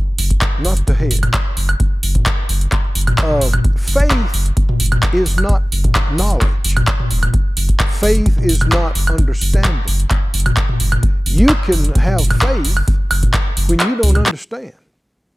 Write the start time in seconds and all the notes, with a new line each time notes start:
0.18 F#1, open hi-hat
0.30 kick, closed hi-hat
0.41 kick, clap, closed hi-hat
0.65 F#1, open hi-hat
0.77 closed hi-hat
0.88 kick, closed hi-hat
1.00 mid tom
1.11 F#1, open hi-hat
1.17 closed hi-hat
1.23 closed hi-hat, mid tom, high woodblock
1.34 kick, clap, closed hi-hat
1.57 F#1, open hi-hat
1.69 closed hi-hat, high woodblock
1.80 kick, closed hi-hat
2.03 F#1, open hi-hat
2.15 kick, closed hi-hat, mid tom
2.26 kick, clap, closed hi-hat
2.49 F#1, open hi-hat
2.61 closed hi-hat
2.72 kick, clap, closed hi-hat
2.95 F#1, open hi-hat
3.01 closed hi-hat
3.07 closed hi-hat, mid tom, high woodblock
3.18 kick, clap, closed hi-hat
3.30 mid tom
3.41 F#1, open hi-hat
3.53 closed hi-hat, mid tom, high woodblock
3.64 kick, closed hi-hat
3.88 F#1, open hi-hat
4.00 kick, closed hi-hat
4.11 kick, clap, closed hi-hat
4.34 F#1, open hi-hat
4.46 closed hi-hat
4.57 kick, closed hi-hat
4.69 mid tom
4.80 F#1, open hi-hat
4.86 closed hi-hat
4.92 closed hi-hat, mid tom, high woodblock
5.03 kick, clap, closed hi-hat
5.26 F#1, open hi-hat
5.38 closed hi-hat, high woodblock
5.49 kick, closed hi-hat
5.72 F#1, open hi-hat
5.84 kick, closed hi-hat, mid tom
5.95 kick, clap, closed hi-hat
6.18 F#1, open hi-hat
6.30 closed hi-hat
6.41 kick, clap, closed hi-hat
6.64 F#1, open hi-hat
6.71 closed hi-hat
6.77 closed hi-hat, mid tom, high woodblock
6.88 kick, clap, closed hi-hat
7.00 mid tom
7.11 E1, open hi-hat
7.23 closed hi-hat, mid tom, high woodblock
7.34 kick, closed hi-hat
7.57 F#1, open hi-hat
7.69 kick, closed hi-hat
7.80 kick, clap, closed hi-hat
8.03 F#1, open hi-hat
8.15 closed hi-hat
8.26 kick, closed hi-hat
8.38 mid tom
8.49 F#1, open hi-hat
8.55 closed hi-hat
8.61 closed hi-hat, mid tom, high woodblock
8.72 kick, clap, closed hi-hat
8.95 F#1, open hi-hat
9.07 closed hi-hat, high woodblock
9.18 kick, closed hi-hat
9.41 F#1, open hi-hat
9.53 kick, closed hi-hat, mid tom
9.64 kick, clap, closed hi-hat
9.88 F#1, open hi-hat
10.00 closed hi-hat
10.11 kick, clap, closed hi-hat
10.34 F#1, open hi-hat
10.40 closed hi-hat
10.46 closed hi-hat, mid tom, high woodblock
10.57 kick, clap, closed hi-hat
10.69 mid tom
10.80 F#1, open hi-hat
10.92 closed hi-hat, mid tom, high woodblock
11.03 kick, closed hi-hat
11.26 F#1, open hi-hat
11.38 kick, closed hi-hat
11.49 kick, clap, closed hi-hat
11.72 F#1, open hi-hat
11.84 closed hi-hat
11.95 kick, closed hi-hat
12.07 mid tom
12.18 F#1, open hi-hat
12.24 closed hi-hat
12.30 closed hi-hat, mid tom, high woodblock
12.41 kick, clap, closed hi-hat
12.65 F#1, open hi-hat
12.77 closed hi-hat, high woodblock
12.88 kick, closed hi-hat
13.11 F#1, open hi-hat, high woodblock
13.23 kick, closed hi-hat, mid tom
13.34 kick, clap, closed hi-hat
13.57 F#1, open hi-hat
13.69 closed hi-hat
13.80 clap, closed hi-hat
14.03 C#2, open hi-hat
14.09 closed hi-hat
14.15 closed hi-hat, mid tom, high woodblock
14.26 clap, closed hi-hat, high tom